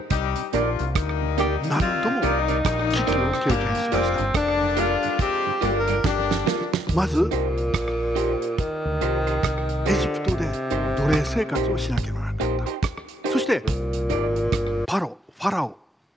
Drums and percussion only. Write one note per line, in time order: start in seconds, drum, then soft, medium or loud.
0.10 kick loud
0.10 closed hi-hat medium
0.36 closed hi-hat medium
0.53 closed hi-hat medium
0.79 closed hi-hat soft
0.95 kick loud
0.95 cross-stick loud
0.95 closed hi-hat medium
1.38 closed hi-hat medium
1.64 closed hi-hat medium
1.80 kick loud
1.80 closed hi-hat medium
2.23 closed hi-hat medium
2.48 closed hi-hat soft
2.65 kick loud
2.65 cross-stick loud
2.65 closed hi-hat medium
2.91 closed hi-hat medium
3.08 closed hi-hat medium
3.34 cross-stick medium
3.50 kick loud
3.50 closed hi-hat loud
3.75 closed hi-hat medium
3.92 closed hi-hat medium
4.18 closed hi-hat soft
4.34 kick loud
4.34 cross-stick loud
4.34 closed hi-hat medium
4.77 closed hi-hat medium
5.03 closed hi-hat medium
5.19 kick loud
5.19 closed hi-hat medium
5.62 closed hi-hat medium
5.88 closed hi-hat medium
6.04 kick loud
6.04 snare medium
6.31 snare medium
6.47 snare medium
6.74 snare medium
6.89 kick loud
6.89 closed hi-hat medium
7.15 closed hi-hat soft
7.31 closed hi-hat medium
7.58 closed hi-hat soft
7.74 kick loud
7.74 cross-stick loud
7.74 closed hi-hat medium
8.16 closed hi-hat medium
8.42 closed hi-hat soft
8.58 kick medium
8.58 closed hi-hat medium
9.01 closed hi-hat medium
9.27 closed hi-hat soft
9.43 kick loud
9.43 cross-stick loud
9.43 closed hi-hat medium
9.69 closed hi-hat soft
9.86 cross-stick soft
9.86 closed hi-hat medium
10.28 kick loud
10.28 closed hi-hat medium
10.53 closed hi-hat medium
10.70 closed hi-hat medium
10.97 closed hi-hat soft
11.13 kick loud
11.13 cross-stick loud
11.13 closed hi-hat medium
11.55 closed hi-hat medium
11.81 closed hi-hat medium
11.98 kick medium
11.98 closed hi-hat medium
12.41 closed hi-hat medium
12.67 closed hi-hat medium
12.83 kick loud
12.83 cross-stick loud
12.83 closed hi-hat medium
13.09 closed hi-hat soft
13.26 closed hi-hat medium
13.68 kick loud
13.68 closed hi-hat loud
13.93 closed hi-hat medium
14.10 closed hi-hat medium
14.36 closed hi-hat soft
14.52 kick loud
14.52 cross-stick loud
14.52 closed hi-hat medium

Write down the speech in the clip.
何度も危機を経験しました。まずエジプトで奴隷生活をしなければならなかった。そしてパロファラオ